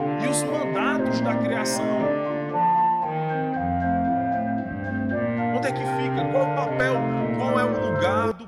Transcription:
Already playing: pipe organ D3 A#3 D4 F4, flute F5
0.00 cello D3
0.22 pipe organ A#3 D4 F4, flute D5
0.49 pipe organ C3, cello C3, flute D#5
0.75 pipe organ A3 C4 D#4
0.99 pipe organ A#2, cello A#2, flute C5
1.25 pipe organ A3 C4 D#4, flute D5
1.50 pipe organ C3, cello C3, flute C5
1.76 pipe organ A3 C4 D#4, flute D#5
2.01 pipe organ D3, cello D3, flute D5
2.26 pipe organ A#3 F4
2.51 pipe organ F3, cello F3, flute A5
2.78 pipe organ A#3 F4
3.03 pipe organ D#3, cello D#3, flute G5
3.30 pipe organ C4 C5
3.55 pipe organ F2, cello F2, flute F5
3.81 pipe organ A3 C4 C5
4.07 pipe organ A2, cello A2
4.33 pipe organ A3 C4 C5
4.60 pipe organ G2, cello G2
4.85 pipe organ A3 C4 C5
5.11 pipe organ A#2, cello A#2, flute D5
5.38 pipe organ D4 A#4, flute F5
5.64 pipe organ C3, cello C3, flute G5
5.92 pipe organ D4 A#4
6.17 pipe organ D3, cello D3, flute F5
6.43 pipe organ D4 A#4
6.68 pipe organ C3, cello C3, flute D#5
6.93 pipe organ A3 D#4 A4, flute F5
7.19 pipe organ A#2, cello A#2, flute D#5
7.46 pipe organ A3 D#4 A4, flute D5
7.71 pipe organ G2, cello G2, flute C5
7.97 pipe organ A3 D#4 A4
8.22 pipe organ A2, cello A2, flute A4

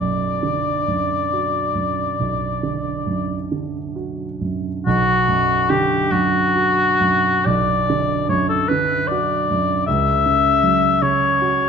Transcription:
Already playing: grand piano B1 F#2, oboe D5
0.43 grand piano D3
0.88 grand piano F#2
1.33 grand piano F#4
1.75 grand piano F#2
2.19 grand piano B1
2.63 grand piano D3
3.07 grand piano F#2
3.52 grand piano D3
3.96 grand piano F#4
4.41 grand piano F#2
4.86 grand piano B1, oboe F#4
5.28 grand piano F#2
5.70 grand piano D3, oboe G4
6.11 grand piano F#2, oboe F#4
6.56 grand piano F#4
7.01 grand piano F#2
7.46 grand piano B1, oboe D5
7.90 grand piano D3
8.29 grand piano F#2, oboe C#5
8.49 oboe A4
8.68 grand piano D3, oboe B4
9.07 grand piano F#4, oboe D5
9.51 grand piano F#2
9.86 grand piano C#2, oboe E5
10.26 grand piano C#3
10.63 grand piano F#3
11.02 grand piano C#3, oboe C#5
11.41 grand piano F#4

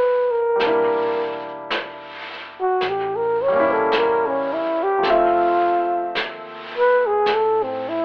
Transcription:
Already playing: upright bass E1, grand piano G3 C4 D4, flugelhorn B4
0.31 flugelhorn A#4
0.56 grand piano G3 A#3, brush sweep, snare
0.61 upright bass E1, grand piano D4
0.67 grand piano E4
1.70 brush sweep, snare, hi-hat pedal
2.61 flugelhorn F#4
2.81 upright bass A1, brush sweep, snare
2.89 flugelhorn G4
3.16 flugelhorn A#4
3.42 flugelhorn C#5
3.48 grand piano G3
3.52 grand piano A#3 C#4
3.60 grand piano E4
3.72 flugelhorn A4
3.92 brush sweep, snare, hi-hat pedal
3.98 flugelhorn A#4
4.27 flugelhorn C#4
4.53 flugelhorn E4
4.65 muted upright bass stroke
4.83 flugelhorn G4
4.99 grand piano F3 A3
5.03 upright bass D2, grand piano C4, brush sweep, snare
5.10 flugelhorn F4, grand piano E5
6.15 upright bass D#2, brush sweep, snare, hi-hat pedal
6.78 flugelhorn B4
7.06 flugelhorn G#4
7.26 upright bass A2, brush sweep, snare
7.34 flugelhorn A4
7.63 flugelhorn C4
7.89 flugelhorn E4

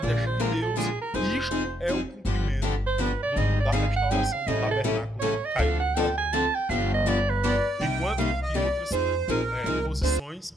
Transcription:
0.02 upright bass A#1, steel-string acoustic guitar D3 F3 G#3 A#3 D4 F4 G#4 A#4, soprano saxophone D5
0.26 soprano saxophone C5
0.40 steel-string acoustic guitar D3 F3 G#3 A#3 D4 F4 G#4 A#4, soprano saxophone A#4
0.62 soprano saxophone A4
0.76 steel-string acoustic guitar D3 F3 G#3 A#3 D4 F4 G#4 A#4, soprano saxophone G#4
1.01 soprano saxophone A#4
1.14 upright bass F1, steel-string acoustic guitar F3 C4 D#4 G#4, soprano saxophone C5
1.51 steel-string acoustic guitar F3 C4 D#4 G#4
1.88 steel-string acoustic guitar F3 C4 D#4 G#4
2.25 upright bass G1, steel-string acoustic guitar D3 F3 B3 D4 G4
2.62 steel-string acoustic guitar D3 F3 B3 D4 G4
2.86 soprano saxophone C5
2.98 steel-string acoustic guitar D3 F3 B3 D4 G4, soprano saxophone B4
3.23 soprano saxophone D5
3.36 upright bass G#1, steel-string acoustic guitar D#3 G3 C4 D#4 G#4, soprano saxophone D#5
3.60 soprano saxophone D5
3.72 steel-string acoustic guitar D#3 G3 C4 D#4 G#4, soprano saxophone F5
3.96 soprano saxophone F#5
4.10 steel-string acoustic guitar D#3 G3 C4 D#4 G#4, soprano saxophone G5
4.32 soprano saxophone F5
4.47 upright bass A1, steel-string acoustic guitar C#3 E3 G3 A3 C#4 E4 G4 A4, soprano saxophone D#5
4.71 soprano saxophone A4
4.84 steel-string acoustic guitar C#3 E3 G3 A3 C#4 E4 G4 A4
5.19 steel-string acoustic guitar C#3 E3 G3 A3 C#4 E4 G4 A4, soprano saxophone C#5
5.45 soprano saxophone D#5
5.58 upright bass D2, steel-string acoustic guitar D3 F3 C4 D4 A4, soprano saxophone F5
5.80 soprano saxophone F#5
5.94 steel-string acoustic guitar D3 F3 C4 D4 A4, soprano saxophone G5
6.18 soprano saxophone G#5
6.33 steel-string acoustic guitar D3 F3 C4 D4 A4, soprano saxophone A5
6.55 soprano saxophone G5
6.69 upright bass G1, steel-string acoustic guitar D3 F3 B3 D4 G4, soprano saxophone F5
6.94 soprano saxophone D#5
7.06 steel-string acoustic guitar D3 F3 B3 D4 G4, soprano saxophone D5
7.30 soprano saxophone B4
7.44 steel-string acoustic guitar D3 F3 B3 D4 G4, accordion D5
7.80 upright bass C2, steel-string acoustic guitar C3 G3 A#3 D#4 G4, accordion G5
8.18 steel-string acoustic guitar C3 G3 A#3 D#4 G4, accordion F5
8.42 accordion D#5
8.54 steel-string acoustic guitar C3 G3 A#3 D#4 G4, accordion D5
8.91 upright bass F2, steel-string acoustic guitar F3 C4 D#4 G#4, accordion C5
9.28 upright bass A#1, steel-string acoustic guitar F3 C4 D#4 G#4, accordion A#4
9.64 upright bass C2, steel-string acoustic guitar F3 C4 D#4 G#4
10.01 upright bass D2, steel-string acoustic guitar D3 F3 C4 D4 G#4, accordion C5

